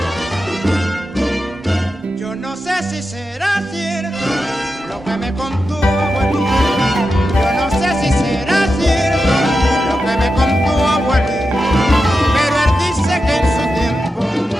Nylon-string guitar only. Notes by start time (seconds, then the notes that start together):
Already playing: E2
0.51 G3 B3 E4
1.28 C3
2.03 G3 C4 E4
2.79 G2
3.55 G3 B3 D4
4.31 D3
5.06 G3 B3 D4
5.82 G2
6.20 G3 B3 D4
6.58 D3
6.94 G3 B3 D4
7.33 D3
7.71 G3 B3 D4
8.11 D3
8.48 G3 B3 D4
8.86 E2
9.24 G3 B3 E4
9.62 B2
10.00 G3 B3 E4
10.38 B2
10.76 G3 B3 E4
11.14 B2
11.51 G3 B3 E4
11.90 A2
12.28 A3 C4 E4
12.67 E2
13.04 A3 C4 E4
13.42 E2
13.79 A3 C4 E4